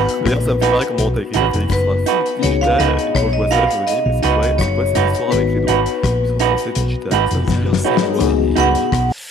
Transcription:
Already playing: B3 D#4 F#4 B4
0.09 closed hi-hat
0.26 A#1, kick, cross-stick, closed hi-hat
0.61 D#4 F#4 B4, closed hi-hat
0.81 closed hi-hat
0.98 B1, closed hi-hat
1.34 G#1 D#4 F#4 B4, closed hi-hat
1.53 F1, closed hi-hat
1.70 F#1 B4, kick, cross-stick, closed hi-hat
2.06 D#4 F#4 B4, closed hi-hat
2.26 closed hi-hat
2.39 B3 D#4 F#4 C#5, closed hi-hat
2.44 C#2 G#4
2.61 F5, cross-stick
2.78 C#2 D#4 F#4 B4 D#5, closed hi-hat
2.99 closed hi-hat
3.15 B1 C#5, kick, cross-stick, closed hi-hat
3.33 D#5
3.51 D#4 F#4 B4 F5, closed hi-hat
3.71 closed hi-hat
3.87 D#5, closed hi-hat
4.06 B1
4.23 C#2 D#4 F#4 B4 D#5, closed hi-hat
4.43 closed hi-hat
4.58 F#1 C#5, kick, cross-stick, closed hi-hat
4.95 F#1 D#4 F#4 B4, closed hi-hat
5.15 closed hi-hat
5.28 B3 D#4 F#4 B4, closed hi-hat
5.32 G#1 B4
5.67 G#1 D#4 F#4 B4, closed hi-hat
5.86 closed hi-hat
6.03 A#1, kick, cross-stick, closed hi-hat
6.39 D#4 F#4 B4, closed hi-hat
6.58 closed hi-hat
6.75 B1, closed hi-hat
7.11 G#1 D#4 F#4 B4, closed hi-hat
7.31 F1, closed hi-hat
7.48 F#1, kick, snare
7.66 F#4 B4
7.73 snare
7.85 D#4 F#4 G#4 B4 C#5
7.97 snare
8.02 A#4 D#5
8.17 C#2 B3 D#4 F#4, closed hi-hat
8.23 G#4
8.56 C#2 D#4 F#4 B4, closed hi-hat
8.60 F#5
8.75 closed hi-hat
8.92 B1, kick, cross-stick, closed hi-hat

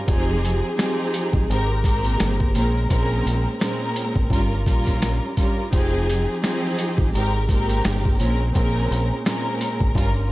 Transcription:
0.05 F1 F3 C4 D#4 G4 G#4, kick, closed hi-hat
0.45 closed hi-hat
0.77 F3 C4 D#4 G4 G#4, snare, closed hi-hat
1.14 closed hi-hat
1.33 G#1, kick
1.48 G#1 G#2 G#3 C4 G4 A#4, closed hi-hat
1.84 A#2 G#3 C4 G4 A#4, kick, closed hi-hat
2.05 closed hi-hat
2.20 G1, snare, closed hi-hat
2.40 kick
2.53 A#1 A#2 G#3 C4 C#4 A#4, closed hi-hat
2.87 A#1 A#2 G#3 C4 C#4 A#4, kick, closed hi-hat
3.26 A#1, closed hi-hat
3.59 A#2 G#3 C4 C#4 A#4, snare, closed hi-hat
3.96 closed hi-hat
4.16 G#1, kick
4.29 G1 G2 G3 C#4 F4 A#4, kick, closed hi-hat
4.66 A#1 G2 G3 C#4 F4 A#4, kick, closed hi-hat
4.87 kick, snare, closed hi-hat
5.02 snare, closed hi-hat
5.37 G2 G3 C#4 F4 A#4, kick, closed hi-hat
5.70 F1 F3 C4 D#4 G4 G#4, kick, closed hi-hat
6.10 closed hi-hat
6.42 F3 C4 D#4 G4 G#4, snare, closed hi-hat
6.79 closed hi-hat
6.98 G#1, kick
7.13 G#1 G#2 G#3 C4 G4 A#4, closed hi-hat
7.49 A#2 G#3 C4 G4 A#4, kick, closed hi-hat
7.69 closed hi-hat
7.85 G1, snare, closed hi-hat
8.05 kick
8.18 A#1 A#2 G#3 C4 C#4 A#4, closed hi-hat
8.52 A#1 A#2 G#3 C4 C#4 A#4, kick, closed hi-hat
8.91 A#1, closed hi-hat
9.24 A#2 G#3 C4 C#4 A#4, snare, closed hi-hat
9.61 closed hi-hat
9.80 G#1, kick
9.94 G1 G2 G3 C#4 F4 A#4, kick
9.98 closed hi-hat

